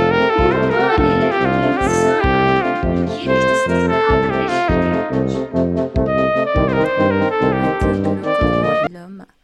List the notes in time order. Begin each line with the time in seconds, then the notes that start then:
Already playing: F1 F4 A4
0.11 G4 A#4
0.18 C3 A3, snare
0.30 F4 A4
0.38 C2, kick
0.50 C5, snare
0.55 A3 A4
0.60 C3, snare
0.70 A#4, snare
0.75 A3 G4, snare
0.80 C3
0.89 F4 A4
0.97 F1 A4, kick
1.06 F4, snare
1.20 C3 A3, snare
1.30 G4, snare
1.37 C2 C4, snare
1.45 F4
1.49 D4, snare
1.61 C3 A3, snare
1.71 snare
1.77 C4 G4, kick, snare
1.82 F1
1.87 F4 A4
1.92 snare
2.02 C3 A3, snare
2.21 C2 C4 G4, kick
2.43 C3 A3, snare
2.55 snare
2.62 C3 A3 D4 F4, snare
2.74 snare
2.82 F2 C3 A3, kick
2.95 snare
3.05 C3 A3, snare
3.24 C2 C3 A3, snare
3.29 C5
3.48 C3 A3, snare
3.66 F2 C3 A3 A#4, snare
3.88 C3 A3 A4, snare
4.09 C2 C3 A3, kick
4.21 snare
4.30 C3 A3 G4, snare
4.48 C3 A3 F4, snare
4.68 F2 C3 A3 D#4, kick
4.81 snare
4.92 C3 A3, snare
5.10 C2 C3 A3, snare
5.33 C3 A3, snare
5.52 F2 C3 A3, snare
5.75 C3 A3, snare
5.94 C2 C3 A3, kick
6.08 D#5
6.16 C3 A3, snare
6.34 C3 A3, snare
6.46 D5
6.54 C2 D#3 C4, kick
6.68 C5, snare
6.73 D#3 A#4
6.77 C4, snare
6.84 C5
6.97 G2 D#3 C4, snare
7.11 A#4
7.18 D#3 C4, snare
7.30 A4
7.40 C2 D#3 C4, snare
7.52 G4
7.62 D#3 C4, snare
7.81 G2 D#3 C4, kick
7.92 snare
8.03 D#3 C4, snare
8.22 D#3 C4 D5, snare
8.41 A#1 D3 A#3, kick
8.52 snare
8.63 D3 A#3 D#5, snare
8.73 snare
8.82 D3 A#3 F5, snare